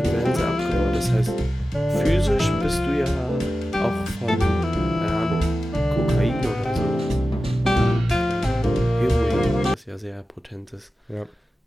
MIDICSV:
0, 0, Header, 1, 7, 480
1, 0, Start_track
1, 0, Tempo, 335570
1, 1026, Time_signature, 3, 2, 24, 8
1, 13934, End_track
2, 0, Start_track
2, 0, Title_t, "Tenor saxophone"
2, 0, Program_c, 0, 66
2, 0, Note_on_c, 0, 62, 71
2, 338, Note_off_c, 0, 62, 0
2, 351, Note_on_c, 0, 60, 76
2, 514, Note_on_c, 0, 64, 83
2, 535, Note_off_c, 0, 60, 0
2, 848, Note_on_c, 0, 65, 85
2, 869, Note_off_c, 0, 64, 0
2, 1809, Note_off_c, 0, 65, 0
2, 2499, Note_on_c, 0, 62, 77
2, 3258, Note_on_c, 0, 60, 76
2, 3279, Note_off_c, 0, 62, 0
2, 3419, Note_off_c, 0, 60, 0
2, 3428, Note_on_c, 0, 64, 86
2, 3741, Note_on_c, 0, 65, 90
2, 3762, Note_off_c, 0, 64, 0
2, 4697, Note_off_c, 0, 65, 0
2, 5340, Note_on_c, 0, 67, 80
2, 5792, Note_off_c, 0, 67, 0
2, 6126, Note_on_c, 0, 69, 91
2, 6207, Note_off_c, 0, 69, 0
2, 6305, Note_on_c, 0, 67, 83
2, 6628, Note_on_c, 0, 64, 93
2, 6649, Note_off_c, 0, 67, 0
2, 8061, Note_off_c, 0, 64, 0
2, 8199, Note_on_c, 0, 62, 79
2, 8999, Note_on_c, 0, 60, 80
2, 9020, Note_off_c, 0, 62, 0
2, 9227, Note_on_c, 0, 59, 76
2, 9248, Note_off_c, 0, 60, 0
2, 9512, Note_off_c, 0, 59, 0
2, 9517, Note_on_c, 0, 60, 72
2, 10408, Note_off_c, 0, 60, 0
2, 10963, Note_on_c, 0, 67, 89
2, 11395, Note_off_c, 0, 67, 0
2, 11599, Note_on_c, 0, 65, 94
2, 12084, Note_on_c, 0, 60, 85
2, 12105, Note_off_c, 0, 65, 0
2, 12345, Note_off_c, 0, 60, 0
2, 12353, Note_on_c, 0, 58, 94
2, 13744, Note_off_c, 0, 58, 0
2, 13805, Note_on_c, 0, 67, 100
2, 13934, Note_off_c, 0, 67, 0
2, 13934, End_track
3, 0, Start_track
3, 0, Title_t, "Grand piano"
3, 0, Program_c, 1, 0
3, 55, Note_on_c, 1, 54, 51
3, 68, Note_on_c, 1, 59, 51
3, 68, Note_on_c, 1, 64, 49
3, 82, Note_on_c, 1, 68, 59
3, 333, Note_off_c, 1, 54, 0
3, 339, Note_off_c, 1, 59, 0
3, 339, Note_off_c, 1, 64, 0
3, 346, Note_off_c, 1, 68, 0
3, 361, Note_on_c, 1, 55, 52
3, 369, Note_on_c, 1, 60, 47
3, 378, Note_on_c, 1, 65, 47
3, 387, Note_on_c, 1, 69, 55
3, 784, Note_off_c, 1, 55, 0
3, 788, Note_off_c, 1, 60, 0
3, 793, Note_off_c, 1, 65, 0
3, 797, Note_off_c, 1, 69, 0
3, 1017, Note_on_c, 1, 57, 53
3, 1024, Note_on_c, 1, 62, 49
3, 1043, Note_on_c, 1, 67, 49
3, 1046, Note_on_c, 1, 71, 65
3, 1294, Note_off_c, 1, 57, 0
3, 1298, Note_off_c, 1, 62, 0
3, 1308, Note_off_c, 1, 67, 0
3, 1309, Note_off_c, 1, 71, 0
3, 1814, Note_on_c, 1, 55, 58
3, 1817, Note_on_c, 1, 60, 55
3, 1824, Note_on_c, 1, 65, 58
3, 1832, Note_on_c, 1, 69, 67
3, 1972, Note_off_c, 1, 55, 0
3, 1973, Note_off_c, 1, 60, 0
3, 1977, Note_off_c, 1, 65, 0
3, 1980, Note_off_c, 1, 69, 0
3, 2767, Note_on_c, 1, 55, 67
3, 2782, Note_on_c, 1, 60, 64
3, 2789, Note_on_c, 1, 65, 58
3, 2799, Note_on_c, 1, 69, 71
3, 2929, Note_off_c, 1, 55, 0
3, 2936, Note_off_c, 1, 60, 0
3, 2939, Note_off_c, 1, 65, 0
3, 2944, Note_off_c, 1, 69, 0
3, 3412, Note_on_c, 1, 57, 51
3, 3423, Note_on_c, 1, 62, 45
3, 3433, Note_on_c, 1, 67, 43
3, 3448, Note_on_c, 1, 71, 54
3, 3693, Note_off_c, 1, 57, 0
3, 3699, Note_off_c, 1, 62, 0
3, 3704, Note_off_c, 1, 67, 0
3, 3711, Note_off_c, 1, 71, 0
3, 4691, Note_on_c, 1, 57, 58
3, 4695, Note_on_c, 1, 62, 50
3, 4703, Note_on_c, 1, 67, 49
3, 4705, Note_on_c, 1, 71, 61
3, 5314, Note_off_c, 1, 57, 0
3, 5316, Note_off_c, 1, 62, 0
3, 5320, Note_off_c, 1, 67, 0
3, 5321, Note_off_c, 1, 71, 0
3, 6125, Note_on_c, 1, 53, 60
3, 6143, Note_on_c, 1, 59, 54
3, 6149, Note_on_c, 1, 64, 53
3, 6161, Note_on_c, 1, 69, 67
3, 6751, Note_off_c, 1, 53, 0
3, 6761, Note_off_c, 1, 59, 0
3, 6763, Note_off_c, 1, 64, 0
3, 6769, Note_off_c, 1, 69, 0
3, 6795, Note_on_c, 1, 50, 46
3, 6798, Note_on_c, 1, 55, 45
3, 6810, Note_on_c, 1, 60, 40
3, 6815, Note_on_c, 1, 65, 53
3, 7066, Note_off_c, 1, 50, 0
3, 7067, Note_off_c, 1, 55, 0
3, 7073, Note_off_c, 1, 60, 0
3, 7075, Note_off_c, 1, 65, 0
3, 7568, Note_on_c, 1, 52, 63
3, 7575, Note_on_c, 1, 59, 56
3, 7579, Note_on_c, 1, 64, 60
3, 7602, Note_on_c, 1, 69, 72
3, 8193, Note_off_c, 1, 52, 0
3, 8196, Note_off_c, 1, 59, 0
3, 8198, Note_off_c, 1, 64, 0
3, 8210, Note_off_c, 1, 69, 0
3, 8521, Note_on_c, 1, 52, 62
3, 8527, Note_on_c, 1, 57, 58
3, 8536, Note_on_c, 1, 62, 53
3, 8537, Note_on_c, 1, 67, 66
3, 9149, Note_off_c, 1, 52, 0
3, 9152, Note_off_c, 1, 57, 0
3, 9157, Note_off_c, 1, 62, 0
3, 9157, Note_off_c, 1, 67, 0
3, 9662, Note_on_c, 1, 52, 57
3, 9678, Note_on_c, 1, 57, 52
3, 9685, Note_on_c, 1, 67, 65
3, 9686, Note_on_c, 1, 62, 57
3, 11000, Note_off_c, 1, 52, 0
3, 11008, Note_off_c, 1, 57, 0
3, 11011, Note_off_c, 1, 62, 0
3, 11011, Note_off_c, 1, 67, 0
3, 11087, Note_on_c, 1, 53, 59
3, 11090, Note_on_c, 1, 48, 62
3, 11105, Note_on_c, 1, 58, 59
3, 11115, Note_on_c, 1, 64, 67
3, 11371, Note_off_c, 1, 53, 0
3, 11372, Note_off_c, 1, 48, 0
3, 11380, Note_off_c, 1, 58, 0
3, 11385, Note_off_c, 1, 64, 0
3, 12350, Note_on_c, 1, 50, 67
3, 12358, Note_on_c, 1, 55, 68
3, 12366, Note_on_c, 1, 60, 64
3, 12369, Note_on_c, 1, 65, 75
3, 12520, Note_off_c, 1, 50, 0
3, 12524, Note_off_c, 1, 55, 0
3, 12528, Note_off_c, 1, 60, 0
3, 12530, Note_off_c, 1, 65, 0
3, 13309, Note_on_c, 1, 50, 75
3, 13319, Note_on_c, 1, 55, 68
3, 13331, Note_on_c, 1, 60, 64
3, 13341, Note_on_c, 1, 65, 79
3, 13934, Note_off_c, 1, 50, 0
3, 13934, Note_off_c, 1, 55, 0
3, 13934, Note_off_c, 1, 60, 0
3, 13934, Note_off_c, 1, 65, 0
3, 13934, End_track
4, 0, Start_track
4, 0, Title_t, "Bass clarinet"
4, 0, Program_c, 2, 71
4, 0, Note_on_c, 2, 50, 67
4, 313, Note_off_c, 2, 50, 0
4, 332, Note_on_c, 2, 48, 64
4, 505, Note_on_c, 2, 52, 75
4, 526, Note_off_c, 2, 48, 0
4, 801, Note_on_c, 2, 53, 78
4, 822, Note_off_c, 2, 52, 0
4, 1786, Note_off_c, 2, 53, 0
4, 2467, Note_on_c, 2, 50, 74
4, 3237, Note_on_c, 2, 48, 62
4, 3258, Note_off_c, 2, 50, 0
4, 3406, Note_off_c, 2, 48, 0
4, 3414, Note_on_c, 2, 52, 72
4, 3717, Note_on_c, 2, 53, 68
4, 3739, Note_off_c, 2, 52, 0
4, 4686, Note_off_c, 2, 53, 0
4, 5366, Note_on_c, 2, 55, 80
4, 5805, Note_off_c, 2, 55, 0
4, 6138, Note_on_c, 2, 57, 76
4, 6217, Note_off_c, 2, 57, 0
4, 6303, Note_on_c, 2, 55, 73
4, 6584, Note_on_c, 2, 52, 73
4, 6606, Note_off_c, 2, 55, 0
4, 8039, Note_off_c, 2, 52, 0
4, 8209, Note_on_c, 2, 50, 72
4, 8977, Note_on_c, 2, 48, 64
4, 8999, Note_off_c, 2, 50, 0
4, 9170, Note_on_c, 2, 47, 65
4, 9192, Note_off_c, 2, 48, 0
4, 9468, Note_off_c, 2, 47, 0
4, 9476, Note_on_c, 2, 48, 64
4, 10387, Note_off_c, 2, 48, 0
4, 10944, Note_on_c, 2, 55, 76
4, 11385, Note_off_c, 2, 55, 0
4, 11585, Note_on_c, 2, 53, 77
4, 12066, Note_on_c, 2, 48, 75
4, 12087, Note_off_c, 2, 53, 0
4, 12370, Note_off_c, 2, 48, 0
4, 12388, Note_on_c, 2, 46, 78
4, 13761, Note_off_c, 2, 46, 0
4, 13846, Note_on_c, 2, 55, 83
4, 13934, Note_off_c, 2, 55, 0
4, 13934, End_track
5, 0, Start_track
5, 0, Title_t, "Upright bass"
5, 0, Program_c, 3, 32
5, 63, Note_on_c, 3, 40, 77
5, 520, Note_off_c, 3, 40, 0
5, 529, Note_on_c, 3, 38, 77
5, 1003, Note_off_c, 3, 38, 0
5, 1017, Note_on_c, 3, 36, 64
5, 1479, Note_off_c, 3, 36, 0
5, 1487, Note_on_c, 3, 35, 80
5, 1778, Note_off_c, 3, 35, 0
5, 1986, Note_on_c, 3, 36, 75
5, 2453, Note_off_c, 3, 36, 0
5, 2465, Note_on_c, 3, 33, 67
5, 2932, Note_off_c, 3, 33, 0
5, 2945, Note_on_c, 3, 31, 79
5, 3413, Note_off_c, 3, 31, 0
5, 3437, Note_on_c, 3, 33, 82
5, 3604, Note_off_c, 3, 33, 0
5, 3604, Note_on_c, 3, 29, 47
5, 3752, Note_off_c, 3, 29, 0
5, 3761, Note_on_c, 3, 26, 58
5, 3895, Note_off_c, 3, 26, 0
5, 3903, Note_on_c, 3, 36, 65
5, 4372, Note_off_c, 3, 36, 0
5, 4407, Note_on_c, 3, 38, 78
5, 4864, Note_off_c, 3, 38, 0
5, 4873, Note_on_c, 3, 40, 71
5, 5338, Note_off_c, 3, 40, 0
5, 5356, Note_on_c, 3, 41, 66
5, 5819, Note_off_c, 3, 41, 0
5, 5840, Note_on_c, 3, 43, 77
5, 6301, Note_off_c, 3, 43, 0
5, 6309, Note_on_c, 3, 40, 83
5, 6765, Note_off_c, 3, 40, 0
5, 6773, Note_on_c, 3, 36, 66
5, 7063, Note_off_c, 3, 36, 0
5, 7261, Note_on_c, 3, 40, 83
5, 7718, Note_off_c, 3, 40, 0
5, 7726, Note_on_c, 3, 38, 77
5, 8204, Note_off_c, 3, 38, 0
5, 8226, Note_on_c, 3, 36, 77
5, 8694, Note_off_c, 3, 36, 0
5, 8703, Note_on_c, 3, 35, 89
5, 8988, Note_off_c, 3, 35, 0
5, 9174, Note_on_c, 3, 33, 72
5, 9648, Note_off_c, 3, 33, 0
5, 9654, Note_on_c, 3, 40, 72
5, 10128, Note_off_c, 3, 40, 0
5, 10151, Note_on_c, 3, 36, 80
5, 10617, Note_off_c, 3, 36, 0
5, 10638, Note_on_c, 3, 35, 73
5, 11091, Note_off_c, 3, 35, 0
5, 11100, Note_on_c, 3, 34, 79
5, 11570, Note_off_c, 3, 34, 0
5, 11577, Note_on_c, 3, 38, 81
5, 12049, Note_off_c, 3, 38, 0
5, 12056, Note_on_c, 3, 33, 80
5, 12528, Note_off_c, 3, 33, 0
5, 12545, Note_on_c, 3, 34, 73
5, 13005, Note_off_c, 3, 34, 0
5, 13014, Note_on_c, 3, 38, 89
5, 13486, Note_off_c, 3, 38, 0
5, 13501, Note_on_c, 3, 36, 86
5, 13934, Note_off_c, 3, 36, 0
5, 13934, End_track
6, 0, Start_track
6, 0, Title_t, "Muted upright bass strokes"
6, 1815, Note_on_c, 9, 29, 38
6, 1958, Note_off_c, 9, 29, 0
6, 7087, Note_on_c, 9, 29, 36
6, 7231, Note_off_c, 9, 29, 0
6, 9001, Note_on_c, 9, 29, 37
6, 9144, Note_off_c, 9, 29, 0
6, 13934, End_track
7, 0, Start_track
7, 0, Title_t, "Drums"
7, 62, Note_on_c, 9, 44, 48
7, 62, Note_on_c, 9, 51, 59
7, 205, Note_off_c, 9, 44, 0
7, 205, Note_off_c, 9, 51, 0
7, 362, Note_on_c, 9, 51, 39
7, 505, Note_off_c, 9, 51, 0
7, 547, Note_on_c, 9, 44, 53
7, 547, Note_on_c, 9, 51, 55
7, 690, Note_off_c, 9, 44, 0
7, 690, Note_off_c, 9, 51, 0
7, 843, Note_on_c, 9, 51, 35
7, 850, Note_on_c, 9, 38, 38
7, 986, Note_off_c, 9, 51, 0
7, 993, Note_off_c, 9, 38, 0
7, 1020, Note_on_c, 9, 51, 41
7, 1163, Note_off_c, 9, 51, 0
7, 1332, Note_on_c, 9, 38, 47
7, 1475, Note_off_c, 9, 38, 0
7, 1502, Note_on_c, 9, 44, 51
7, 1502, Note_on_c, 9, 51, 52
7, 1645, Note_off_c, 9, 44, 0
7, 1645, Note_off_c, 9, 51, 0
7, 1799, Note_on_c, 9, 51, 43
7, 1942, Note_off_c, 9, 51, 0
7, 1973, Note_on_c, 9, 51, 55
7, 2116, Note_off_c, 9, 51, 0
7, 2286, Note_on_c, 9, 36, 43
7, 2429, Note_off_c, 9, 36, 0
7, 2453, Note_on_c, 9, 51, 40
7, 2596, Note_off_c, 9, 51, 0
7, 2935, Note_on_c, 9, 44, 58
7, 2935, Note_on_c, 9, 51, 51
7, 3078, Note_off_c, 9, 44, 0
7, 3078, Note_off_c, 9, 51, 0
7, 3240, Note_on_c, 9, 51, 41
7, 3383, Note_off_c, 9, 51, 0
7, 3419, Note_on_c, 9, 44, 51
7, 3419, Note_on_c, 9, 51, 52
7, 3562, Note_off_c, 9, 44, 0
7, 3562, Note_off_c, 9, 51, 0
7, 3722, Note_on_c, 9, 51, 33
7, 3866, Note_off_c, 9, 51, 0
7, 3900, Note_on_c, 9, 51, 43
7, 4043, Note_off_c, 9, 51, 0
7, 4374, Note_on_c, 9, 44, 46
7, 4374, Note_on_c, 9, 51, 53
7, 4517, Note_off_c, 9, 44, 0
7, 4517, Note_off_c, 9, 51, 0
7, 4865, Note_on_c, 9, 44, 53
7, 4865, Note_on_c, 9, 51, 56
7, 5008, Note_off_c, 9, 44, 0
7, 5008, Note_off_c, 9, 51, 0
7, 5168, Note_on_c, 9, 51, 35
7, 5311, Note_off_c, 9, 51, 0
7, 5331, Note_on_c, 9, 51, 48
7, 5474, Note_off_c, 9, 51, 0
7, 5807, Note_on_c, 9, 44, 51
7, 5807, Note_on_c, 9, 51, 57
7, 5950, Note_off_c, 9, 44, 0
7, 5950, Note_off_c, 9, 51, 0
7, 6127, Note_on_c, 9, 51, 38
7, 6270, Note_off_c, 9, 51, 0
7, 6298, Note_on_c, 9, 44, 53
7, 6298, Note_on_c, 9, 51, 60
7, 6442, Note_off_c, 9, 44, 0
7, 6442, Note_off_c, 9, 51, 0
7, 6610, Note_on_c, 9, 51, 38
7, 6753, Note_off_c, 9, 51, 0
7, 6767, Note_on_c, 9, 51, 44
7, 6910, Note_off_c, 9, 51, 0
7, 7267, Note_on_c, 9, 51, 45
7, 7410, Note_off_c, 9, 51, 0
7, 7744, Note_on_c, 9, 44, 53
7, 7744, Note_on_c, 9, 51, 56
7, 7887, Note_off_c, 9, 44, 0
7, 7887, Note_off_c, 9, 51, 0
7, 8047, Note_on_c, 9, 51, 35
7, 8190, Note_off_c, 9, 51, 0
7, 8220, Note_on_c, 9, 51, 42
7, 8363, Note_off_c, 9, 51, 0
7, 8710, Note_on_c, 9, 44, 44
7, 8710, Note_on_c, 9, 51, 54
7, 8853, Note_off_c, 9, 44, 0
7, 8853, Note_off_c, 9, 51, 0
7, 9192, Note_on_c, 9, 44, 56
7, 9192, Note_on_c, 9, 51, 61
7, 9335, Note_off_c, 9, 44, 0
7, 9335, Note_off_c, 9, 51, 0
7, 9488, Note_on_c, 9, 51, 34
7, 9631, Note_off_c, 9, 51, 0
7, 9668, Note_on_c, 9, 51, 45
7, 9811, Note_off_c, 9, 51, 0
7, 9984, Note_on_c, 9, 38, 33
7, 10127, Note_off_c, 9, 38, 0
7, 10149, Note_on_c, 9, 44, 45
7, 10156, Note_on_c, 9, 47, 37
7, 10292, Note_off_c, 9, 44, 0
7, 10299, Note_off_c, 9, 47, 0
7, 10472, Note_on_c, 9, 47, 58
7, 10615, Note_off_c, 9, 47, 0
7, 10632, Note_on_c, 9, 38, 51
7, 10776, Note_off_c, 9, 38, 0
7, 10946, Note_on_c, 9, 38, 69
7, 11089, Note_off_c, 9, 38, 0
7, 11101, Note_on_c, 9, 36, 65
7, 11107, Note_on_c, 9, 49, 63
7, 11245, Note_off_c, 9, 36, 0
7, 11250, Note_off_c, 9, 49, 0
7, 11576, Note_on_c, 9, 44, 57
7, 11576, Note_on_c, 9, 51, 60
7, 11719, Note_off_c, 9, 44, 0
7, 11719, Note_off_c, 9, 51, 0
7, 11879, Note_on_c, 9, 51, 46
7, 12022, Note_off_c, 9, 51, 0
7, 12049, Note_on_c, 9, 44, 56
7, 12049, Note_on_c, 9, 51, 65
7, 12056, Note_on_c, 9, 38, 35
7, 12192, Note_off_c, 9, 44, 0
7, 12192, Note_off_c, 9, 51, 0
7, 12199, Note_off_c, 9, 38, 0
7, 12353, Note_on_c, 9, 51, 40
7, 12361, Note_on_c, 9, 36, 44
7, 12496, Note_off_c, 9, 51, 0
7, 12504, Note_off_c, 9, 36, 0
7, 12526, Note_on_c, 9, 51, 50
7, 12669, Note_off_c, 9, 51, 0
7, 13008, Note_on_c, 9, 44, 52
7, 13008, Note_on_c, 9, 51, 62
7, 13151, Note_off_c, 9, 44, 0
7, 13151, Note_off_c, 9, 51, 0
7, 13306, Note_on_c, 9, 51, 50
7, 13449, Note_off_c, 9, 51, 0
7, 13492, Note_on_c, 9, 51, 59
7, 13635, Note_off_c, 9, 51, 0
7, 13788, Note_on_c, 9, 51, 58
7, 13795, Note_on_c, 9, 38, 72
7, 13931, Note_off_c, 9, 51, 0
7, 13934, Note_off_c, 9, 38, 0
7, 13934, End_track
0, 0, End_of_file